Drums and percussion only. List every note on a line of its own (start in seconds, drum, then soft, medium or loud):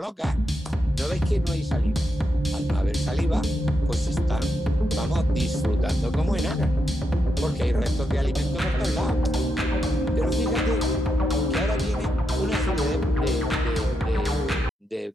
0.24 kick loud
0.48 open hi-hat loud
0.73 kick loud
0.98 open hi-hat loud
1.11 kick medium
1.22 kick loud
1.47 open hi-hat medium
1.71 kick loud
1.96 kick medium
1.96 open hi-hat medium
2.21 kick loud
2.45 open hi-hat loud
2.70 kick loud
2.94 open hi-hat loud
3.08 kick medium
3.19 kick loud
3.43 open hi-hat loud
3.68 kick loud
3.93 kick medium
3.93 open hi-hat loud
4.17 kick loud
4.42 open hi-hat loud
4.66 kick loud
4.91 open hi-hat loud
5.05 kick medium
5.15 kick loud
5.40 open hi-hat loud
5.65 kick loud
5.89 kick medium
5.89 open hi-hat loud
6.14 kick loud
6.39 open hi-hat loud
6.63 kick loud
6.88 open hi-hat loud
7.02 kick medium
7.12 kick loud
7.37 open hi-hat loud
7.61 kick loud
7.86 kick medium
7.86 open hi-hat loud
8.11 kick loud
8.35 open hi-hat loud
8.60 kick loud
8.60 clap loud
8.84 open hi-hat loud
8.98 kick medium
9.09 kick loud
9.34 open hi-hat loud
9.58 kick loud
9.58 clap loud
9.83 kick medium
9.83 open hi-hat medium
10.07 kick loud
10.32 open hi-hat medium
10.57 kick loud
10.57 clap loud
10.81 open hi-hat medium
10.95 kick medium
11.06 kick loud
11.30 open hi-hat medium
11.55 kick loud
11.55 clap loud
11.79 kick medium
11.79 open hi-hat medium
12.04 kick loud
12.29 open hi-hat loud
12.53 kick loud
12.53 clap loud
12.78 open hi-hat medium
12.92 kick medium
13.02 kick loud
13.27 open hi-hat loud
13.52 kick loud
13.52 clap loud
13.76 kick medium
13.76 open hi-hat loud
14.01 kick loud
14.25 open hi-hat loud
14.50 kick loud
14.50 clap loud